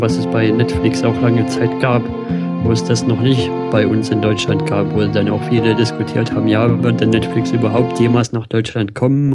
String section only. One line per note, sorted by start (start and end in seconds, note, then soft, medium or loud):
0.00 2.27 A4 medium
0.10 2.28 C3 medium
0.10 2.28 F4 medium
2.31 4.48 C3 medium
2.31 4.48 A3 soft
2.31 4.47 F4 medium
4.50 6.67 D#3 medium
4.50 6.67 A#3 medium
4.50 6.67 F#4 medium
6.69 8.22 C3 soft
6.69 8.22 A3 soft
6.69 8.22 F4 medium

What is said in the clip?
was es bei Netflix auch lange Zeit gab, wo es das noch nicht bei uns in Deutschland gab, wo dann auch viele diskutiert haben, ja, wird denn Netflix überhaupt jemals nach Deutschland kommen?